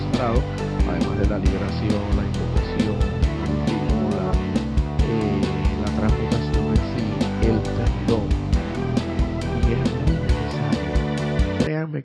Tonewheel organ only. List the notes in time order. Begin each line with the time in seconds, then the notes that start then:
0.16 D5
0.38 B4
0.59 A4
0.81 G4
1.04 G4
2.53 G#4 A4
3.24 E4
3.48 D4
3.70 B3
3.90 F#3 A3
6.08 G#4
6.12 A4
6.78 E4
7.00 D4
7.22 B3
7.44 G3 B3
8.73 F#4
8.77 G4
8.99 E4
9.43 G4
9.88 A4
10.09 B4
10.53 D5
10.75 B4 D5